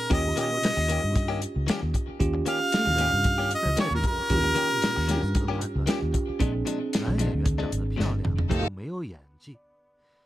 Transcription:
Already playing: harmonica A#4
0.10 fingered electric bass D#2, clean electric guitar D#3 A#3 C#4 G4, tine electric piano C#4 F4 G4, harmonica D#5, kick, closed hi-hat
0.24 muted clean electric guitar stroke
0.36 clean electric guitar D#3 A#3 C#4 G4, closed hi-hat
0.40 harmonica D#5
0.51 muted clean electric guitar stroke
0.63 snare, closed hi-hat
0.77 fingered electric bass D#2, muted clean electric guitar stroke
0.88 clean electric guitar D#3 A#3 C#4 G4, closed hi-hat
1.02 fingered electric bass G2, muted clean electric guitar stroke
1.15 muted clean electric guitar stroke, kick, closed hi-hat
1.28 clean electric guitar D#3 A#3 C#4 G4
1.41 muted clean electric guitar stroke, closed hi-hat
1.56 fingered electric bass C#2
1.67 clean electric guitar D#3 A#3 C#4 G4, snare, closed hi-hat
1.82 fingered electric bass D#2, muted clean electric guitar stroke
1.94 muted clean electric guitar stroke, kick, closed hi-hat
2.08 muted fingered electric bass stroke
2.20 fingered electric bass D#2, tine electric piano C#4 F4 G4, kick, closed hi-hat
2.34 muted clean electric guitar stroke
2.46 clean electric guitar D#3 A#3 C#4 G4, harmonica F5, closed hi-hat
2.60 muted clean electric guitar stroke
2.72 snare, closed hi-hat
2.86 fingered electric bass D#2, muted clean electric guitar stroke
2.98 clean electric guitar D#3 A#3 C#4 G4, closed hi-hat
3.12 fingered electric bass G2, muted clean electric guitar stroke
3.24 muted clean electric guitar stroke, kick, closed hi-hat
3.38 clean electric guitar D#3 A#3 C#4 G4
3.51 harmonica D#5, closed hi-hat
3.65 fingered electric bass C#2
3.76 clean electric guitar D#3 A#3 C#4 G4, harmonica C#5, snare, closed hi-hat
3.91 fingered electric bass D#2, muted clean electric guitar stroke
3.95 harmonica A#4
4.03 harmonica A#4, muted clean electric guitar stroke, kick, closed hi-hat
4.17 muted fingered electric bass stroke
4.30 fingered electric bass D#2, tine electric piano C#4 F4 G4, kick, closed hi-hat
4.44 muted clean electric guitar stroke
4.55 clean electric guitar D#3 A#3 C#4 G4, closed hi-hat
4.70 muted clean electric guitar stroke
4.82 snare, closed hi-hat
4.96 fingered electric bass D#2, muted clean electric guitar stroke
5.08 clean electric guitar D#3 A#3 C#4 G4, snare, closed hi-hat
5.23 fingered electric bass G2, muted clean electric guitar stroke
5.35 muted clean electric guitar stroke, kick, closed hi-hat
5.48 clean electric guitar D#3 A#3 C#4 G4
5.61 muted clean electric guitar stroke, closed hi-hat
5.75 fingered electric bass C#2
5.86 clean electric guitar D#3 A#3 C#4 G4, tine electric piano C#4 F4 G4, snare, closed hi-hat
6.01 fingered electric bass D#2, muted clean electric guitar stroke
6.13 muted clean electric guitar stroke, kick, closed hi-hat
6.29 muted fingered electric bass stroke
6.39 fingered electric bass A#1, clean electric guitar A#2 F3 G#3 D4, tine electric piano C4 D4 G#4, kick, closed hi-hat
6.53 muted clean electric guitar stroke
6.65 clean electric guitar A#2 F3 G#3 D4, closed hi-hat
6.80 muted clean electric guitar stroke
6.93 snare, closed hi-hat
7.07 fingered electric bass A#1, muted clean electric guitar stroke
7.18 clean electric guitar A#2 F3 G#3 D4, closed hi-hat
7.33 fingered electric bass D2, muted clean electric guitar stroke
7.45 muted clean electric guitar stroke, kick, closed hi-hat
7.58 clean electric guitar A#2 F3 G#3 D4
7.71 fingered electric bass G#1, muted clean electric guitar stroke, closed hi-hat
7.96 fingered electric bass G1, clean electric guitar A#2 F3 G#3 D4, snare
8.11 muted clean electric guitar stroke
8.24 fingered electric bass F1, muted clean electric guitar stroke, mid tom
8.38 floor tom
8.50 fingered electric bass F1, clean electric guitar F2 D#3 A3 C4, tine electric piano A3 D#4 G4, string section D#4 F4 A4, kick, closed hi-hat
8.63 muted clean electric guitar stroke

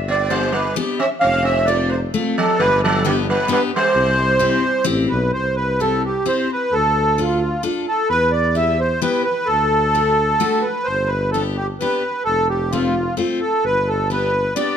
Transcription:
Already playing: tuba G1
0.08 sitar B3, accordion D5
0.30 sitar G3, steel-string acoustic guitar B3 D4 G4, accordion C5
0.52 sitar G3, accordion B4
0.76 steel-string acoustic guitar B3 D4 G4
0.99 sitar C4, accordion E5
1.20 tuba F1, sitar C4, accordion F5
1.43 sitar C4, accordion E5
1.65 sitar A3, steel-string acoustic guitar A3 C4 F4, accordion D5
1.89 sitar A3, accordion C5
2.14 steel-string acoustic guitar A3 C4 F4
2.38 sitar F3, accordion A4
2.59 tuba G1, sitar G3, accordion B4
2.83 sitar F3, accordion A4
3.05 sitar D3, steel-string acoustic guitar B3 D4 G4, accordion G4
3.30 sitar G3, accordion B4
3.48 steel-string acoustic guitar B3 D4 G4
3.52 sitar G3, accordion B4
3.75 sitar G3, accordion C5
3.95 tuba C2
4.39 steel-string acoustic guitar C4 E4 G4
4.84 tuba A1, steel-string acoustic guitar C4 E4 G4
5.09 tuba B1, accordion B4
5.33 tuba C2, accordion C5
5.56 accordion B4
5.80 steel-string acoustic guitar C4 E4 G4, accordion A4
6.05 accordion G4
6.25 steel-string acoustic guitar C4 E4 G4, accordion C5
6.52 accordion B4
6.73 tuba D2, accordion A4
7.18 steel-string acoustic guitar D4 F4 A4, accordion F4
7.63 steel-string acoustic guitar D4 F4 A4
7.88 accordion A4
8.09 tuba E2, accordion B4
8.31 accordion D5
8.55 steel-string acoustic guitar B3 E4 G4, accordion E5
8.79 accordion C5
9.02 steel-string acoustic guitar B3 E4 G4, accordion B4
9.24 accordion B4
9.46 tuba D2, accordion A4
9.95 steel-string acoustic guitar A3 D4 F#4
10.40 steel-string acoustic guitar A3 D4 F#4
10.62 accordion B4
10.84 accordion C5
10.89 tuba G1
11.07 accordion B4
11.31 steel-string acoustic guitar B3 D4 G4, accordion A4
11.57 accordion G4
11.80 steel-string acoustic guitar B3 D4 G4, accordion B4
12.25 tuba F1, accordion A4
12.49 accordion G4
12.71 steel-string acoustic guitar A3 C4 F4, accordion F4
13.17 steel-string acoustic guitar A3 C4 F4
13.41 accordion A4
13.64 tuba G1, accordion B4
13.88 accordion A4
14.10 steel-string acoustic guitar B3 D4 G4, accordion B4
14.56 steel-string acoustic guitar B3 D4 G4, accordion D5

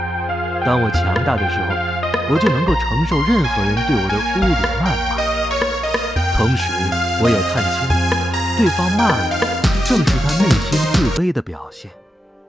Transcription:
Already playing: analog synth bass F2, analog synth pad F3 F4 G#4 C5, supersaw synth G5, grand piano G5
0.29 supersaw synth F5, grand piano F5
0.62 supersaw synth G5, grand piano G5
0.94 analog synth bass F2, supersaw synth F5, grand piano F5
1.16 cross-stick
1.38 supersaw synth G5, grand piano G5
1.70 grand piano F5, supersaw synth F5
2.03 grand piano D#5, supersaw synth D#5
2.14 cross-stick
2.35 supersaw synth C5, grand piano C5
2.46 cross-stick
2.68 analog synth bass A#1, analog synth pad A#3 A#4 C#5 F5, supersaw synth A#5, grand piano A#5
3.11 supersaw synth C6, grand piano C6
3.44 grand piano G#5, supersaw synth G#5
3.77 grand piano G5, supersaw synth G5
4.09 grand piano G#5, supersaw synth G#5
4.42 analog synth bass A#1, supersaw synth F5, grand piano F5
4.64 cross-stick
4.86 supersaw synth G5, grand piano G5
5.18 grand piano D#5, supersaw synth D#5
5.51 supersaw synth C#5, grand piano C#5
5.62 cross-stick
5.83 grand piano D#5, supersaw synth D#5
5.94 cross-stick
6.16 analog synth bass F2, analog synth pad F3 C4 G#4, grand piano G5, supersaw synth G5
6.59 supersaw synth G#5, grand piano G#5
6.92 supersaw synth F5, grand piano F5
7.25 grand piano D#5, supersaw synth D#5
7.57 supersaw synth F5, grand piano F5
7.90 analog synth bass F2, supersaw synth G#5, grand piano G#5
8.12 cross-stick
8.34 grand piano A#5, supersaw synth A#5
8.66 grand piano G#5, supersaw synth G#5
8.77 swell
8.99 grand piano G5, supersaw synth G5
9.10 cross-stick
9.31 supersaw synth F5, grand piano F5
9.42 cross-stick
9.64 analog synth pad D#2 D#3 G4 A#4, synth arpeggio sound D#3, supersaw synth G4 D#5, kick, snare, closed hi-hat
9.75 synth arpeggio sound G3, closed hi-hat
9.86 open hi-hat
9.96 synth arpeggio sound A#3, closed hi-hat
10.07 synth arpeggio sound G3, supersaw synth C#5 F5, kick, snare, closed hi-hat
10.18 synth arpeggio sound D#3, closed hi-hat
10.29 synth arpeggio sound D#3, open hi-hat
10.40 synth arpeggio sound G3, supersaw synth A#4 C#5, closed hi-hat
10.51 kick, snare, closed hi-hat
10.62 synth arpeggio sound A#3, closed hi-hat
10.72 synth arpeggio sound G3, supersaw synth D#4 C5, open hi-hat
10.83 synth arpeggio sound D#3, closed hi-hat
10.94 synth arpeggio sound D#3, kick, snare, closed hi-hat
11.05 synth arpeggio sound G3, supersaw synth A#4 C#5, closed hi-hat

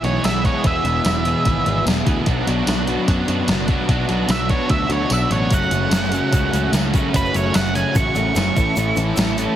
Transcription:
0.03 picked electric bass B1, overdriven electric guitar E2 B2 E3 G#3 B3 E4 G#4, lead electric guitar C#5, closed hi-hat
0.24 picked electric bass B1, overdriven electric guitar E2 B2 E3 G#3 B3 E4 G#4, lead electric guitar E5, snare, closed hi-hat, tambourine
0.44 overdriven electric guitar E2 B2 E3 G#3 B3 E4 G#4, lead electric guitar C#5, kick, closed hi-hat
0.64 picked electric bass E1, overdriven electric guitar E2 B2 E3 G#3 B3 E4 G#4, lead electric guitar E5, kick, closed hi-hat
0.84 picked electric bass E1, overdriven electric guitar E2 B2 E3 G#3 B3 E4 G#4, closed hi-hat
1.04 picked electric bass E1, overdriven electric guitar E2 B2 E3 G#3 B3 E4 G#4, snare, closed hi-hat, tambourine
1.24 overdriven electric guitar E2 B2 E3 G#3 B3 E4 G#4, closed hi-hat
1.44 picked electric bass G#1, overdriven electric guitar E2 B2 E3 G#3 B3 E4 G#4, kick, closed hi-hat
1.65 picked electric bass G#1, overdriven electric guitar E2 B2 E3 G#3 B3 E4 G#4, closed hi-hat
1.84 picked electric bass E1, overdriven electric guitar E2 B2 E3 G#3 B3 E4, snare, closed hi-hat, tambourine
1.89 overdriven electric guitar G#4
2.05 picked electric bass D2, overdriven electric guitar E2 B2 E3 G#3 B3 E4 G#4, kick, closed hi-hat
2.26 picked electric bass B1, overdriven electric guitar B2 F#3 B3 D4 F#4, kick, closed hi-hat
2.46 picked electric bass B1, overdriven electric guitar B2 F#3 B3 D4 F#4, closed hi-hat
2.66 picked electric bass B1, overdriven electric guitar B2 F#3 B3 D4 F#4, snare, closed hi-hat, tambourine
2.86 overdriven electric guitar B2 F#3 B3 D4 F#4, closed hi-hat
3.07 picked electric bass F#2, overdriven electric guitar B2 F#3 B3 D4 F#4, kick, closed hi-hat
3.28 picked electric bass F#2, overdriven electric guitar B2 F#3 B3 D4 F#4, closed hi-hat
3.48 picked electric bass F#1, overdriven electric guitar B2 F#3 B3 D4 F#4, snare, closed hi-hat, tambourine
3.68 overdriven electric guitar B2 F#3 B3 D4, kick, closed hi-hat
3.72 overdriven electric guitar F#4
3.88 picked electric bass B1, overdriven electric guitar B2 F#3 B3 D4 F#4, kick, closed hi-hat
4.08 picked electric bass B1, overdriven electric guitar B2 F#3 B3 D4 F#4, closed hi-hat
4.28 picked electric bass B1, overdriven electric guitar B2 F#3 B3 D4 F#4, lead electric guitar E5, snare, closed hi-hat, tambourine
4.49 overdriven electric guitar B2 F#3 B3 D4 F#4, lead electric guitar C#5, kick, closed hi-hat
4.69 picked electric bass D2, overdriven electric guitar B2 F#3 B3 D4 F#4, lead electric guitar E5, kick, closed hi-hat
4.89 picked electric bass D2, overdriven electric guitar B2 F#3 B3 D4 F#4, lead electric guitar C#5, closed hi-hat
5.10 picked electric bass B1, overdriven electric guitar B2 F#3 B3 D4 F#4, lead electric guitar E5, closed hi-hat, tambourine
5.29 picked electric bass A1, overdriven electric guitar B2 F#3 B3 D4 F#4, lead electric guitar C#5, closed hi-hat
5.50 picked electric bass F#1, overdriven electric guitar F#2 C#3 F#3 A3 C#4 F#4, lead electric guitar F#5, kick, closed hi-hat, shaker
5.63 shaker
5.70 picked electric bass F#1, overdriven electric guitar F#2 C#3 F#3 A3 C#4 F#4, closed hi-hat, shaker
5.90 picked electric bass F#1, overdriven electric guitar F#2 C#3 F#3 A3 C#4 F#4, snare, closed hi-hat, tambourine, shaker
6.04 shaker
6.11 overdriven electric guitar F#2 C#3 F#3 A3 C#4 F#4, closed hi-hat, shaker
6.32 picked electric bass C#2, overdriven electric guitar F#2 C#3 F#3 A3 C#4 F#4, kick, closed hi-hat, shaker
6.52 picked electric bass C#2, overdriven electric guitar F#2 C#3 F#3 A3 C#4 F#4, closed hi-hat, shaker
6.72 picked electric bass C#2, overdriven electric guitar F#2 C#3 F#3 A3 C#4 F#4, snare, closed hi-hat, tambourine, shaker
6.92 overdriven electric guitar F#2 C#3 F#3 A3 C#4 F#4, kick, closed hi-hat, shaker
7.12 picked electric bass F#1, overdriven electric guitar F#2 C#3 F#3 A3 C#4 F#4, kick, closed hi-hat, shaker
7.16 lead electric guitar B4
7.25 shaker
7.33 picked electric bass F#1, overdriven electric guitar F#2 C#3 F#3 A3 C#4 F#4, lead electric guitar C#5, closed hi-hat, shaker
7.54 picked electric bass F#1, overdriven electric guitar F#2 C#3 F#3 A3 C#4 F#4, lead electric guitar F#5, snare, closed hi-hat, tambourine, shaker
7.66 shaker
7.74 overdriven electric guitar F#2 C#3 F#3 A3 C#4 F#4, lead electric guitar G#5, closed hi-hat, shaker
7.95 picked electric bass A1, overdriven electric guitar F#2 C#3 F#3 A3 C#4 F#4, lead electric guitar C#6, kick, closed hi-hat, shaker
8.14 picked electric bass A1, overdriven electric guitar F#2 C#3 F#3 A3 C#4 F#4, closed hi-hat, shaker
8.35 picked electric bass F#1, overdriven electric guitar F#2 C#3 F#3 A3 C#4 F#4, lead electric guitar C#6, snare, closed hi-hat, tambourine, shaker
8.55 picked electric bass A1, overdriven electric guitar A2 E3 A3 C#4 E4 A4, kick, closed hi-hat, shaker
8.75 picked electric bass A1, overdriven electric guitar A2 E3 A3 C#4 E4 A4, closed hi-hat, shaker
8.96 picked electric bass A1, overdriven electric guitar A2 E3 A3 C#4 E4 A4, closed hi-hat, shaker
9.16 picked electric bass A1, overdriven electric guitar A2 E3 A3 C#4 E4 A4, snare, closed hi-hat, tambourine, shaker
9.28 shaker
9.36 overdriven electric guitar A2 E3 A3 C#4 E4 A4, closed hi-hat, shaker

